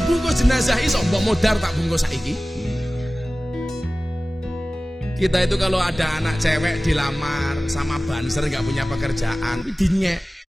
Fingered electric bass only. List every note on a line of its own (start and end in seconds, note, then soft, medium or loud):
0.00 0.24 E2 loud
0.28 0.98 B1 loud
1.01 1.15 G#2 medium
1.16 1.30 F#2 medium
1.31 1.45 E2 medium
1.46 2.60 E2 medium
2.64 3.79 B1 medium
3.83 4.98 E2 medium
5.01 6.16 B1 medium
6.20 7.35 A1 medium
7.39 8.53 E2 medium
8.57 9.62 A1 medium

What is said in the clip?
Bungkus jenazah iso mbok modar tak bungkus saiki. Kita itu kalau ada anak cewek dilamar sama banser nggak punya pekerjaan, dinyek